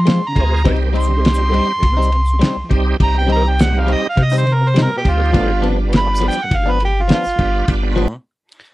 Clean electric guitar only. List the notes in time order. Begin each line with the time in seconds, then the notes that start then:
0.05 G#3 C4 F4
0.21 muted clean electric guitar stroke
0.35 muted clean electric guitar stroke
0.64 G3 C4 D#4
0.80 muted clean electric guitar stroke
0.93 G3 C4 D#4
1.08 muted clean electric guitar stroke
1.38 muted clean electric guitar stroke
1.52 G3 C4 D#4
1.68 muted clean electric guitar stroke
1.81 muted clean electric guitar stroke
1.97 G3 C4 D#4
2.11 muted clean electric guitar stroke
2.39 G3 C4 D#4
2.57 muted clean electric guitar stroke
2.69 muted clean electric guitar stroke
3.15 muted clean electric guitar stroke
3.27 G3 C4 D#4
3.43 muted clean electric guitar stroke
3.73 muted clean electric guitar stroke
3.87 G3 C4 D#4
4.02 muted clean electric guitar stroke
4.17 muted clean electric guitar stroke
4.32 G3 C4 D#4
4.45 muted clean electric guitar stroke
4.74 G3 C4 D#4
4.90 muted clean electric guitar stroke
5.04 muted clean electric guitar stroke
5.32 F3 B3 D4
5.49 muted clean electric guitar stroke
5.62 F3 B3 D4
5.78 muted clean electric guitar stroke
6.08 muted clean electric guitar stroke
6.21 F3 B3 D4
6.36 muted clean electric guitar stroke
6.50 muted clean electric guitar stroke
6.66 F3 B3 D4
6.79 muted clean electric guitar stroke
7.08 F3 B3 D4
7.24 muted clean electric guitar stroke
7.39 muted clean electric guitar stroke
7.83 muted clean electric guitar stroke
7.96 F3 B3 D4